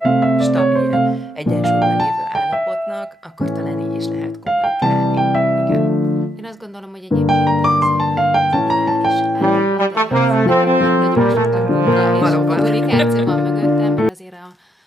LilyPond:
<<
  \new Staff \with { instrumentName = "Grand piano" } { \time 4/4 \key g \dorian \tempo 4 = 170 f''8 e''8 d''8 cis''8 c''8 f''8 r4 | r8 f''8 g''8 a''4 g''8 e''4~ | e''8 r2. r8 | r8 f''8 g''8 a''4 g''8 e''4~ |
e''8 r2. r8 | r8 g''8 bes''8 d'''8 c'''8 a''8 f''8 g''8 | a''8 bes''8 a''8 g''2~ g''16 r16 | r8 <c c' c''>4 <f f' a'>4 <f f' a'>4 <bes, bes bes'>8 |
<bes, bes bes'>4 <d d' f'>8 <bes, bes bes'>4 <d d' f'>4 <d d' f'>8~ | <d d' f'>8 <bes, bes bes'>4 <d d' f'>4 <d d' f'>4 <a, a a'>8 | }
  \new Staff \with { instrumentName = "Grand piano" } { \clef bass \time 4/4 \key g \dorian <c a c'>2~ <c a c'>8 <c a c'>8 r4 | <bes, f d'>4. r2 r8 | r4. <a, e cis'>2~ <a, e cis'>8 | r4. <c e g>2~ <c e g>8 |
<d f a>4. r2 r8 | <g, d bes>1 | <a, e cis'>2~ <a, e cis'>8 <a, e cis'>8 r4 | r1 |
r1 | r1 | }
  \new Staff \with { instrumentName = "Trombone section" } { \time 4/4 \key g \dorian r1 | r1 | r1 | r1 |
r1 | r1 | r2 r8 g4 g8 | a8 bes8 a8 c'8 c'4. g8 |
a8 f2. r8 | r1 | }
>>